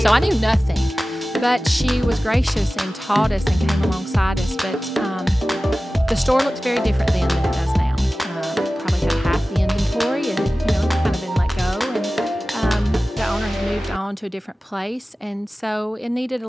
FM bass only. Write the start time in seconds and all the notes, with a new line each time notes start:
Already playing: C2
0.53 C2
0.76 C2
1.80 G1
2.03 G1
2.11 G#1
2.34 G#1
2.56 G#1
3.24 D#1
3.47 D#2
4.14 D#1
4.37 D#1
5.27 A#1
5.95 F1
6.17 F1
6.85 C2
7.08 C2
7.75 C2
7.98 C2
9.02 G1
9.25 G1
9.33 G#1
9.56 G#1
9.78 G#1
10.46 D#1
10.69 D#2
11.36 D#1
11.59 D#1
12.63 A#1
12.86 D#2
12.94 A#1
13.17 F1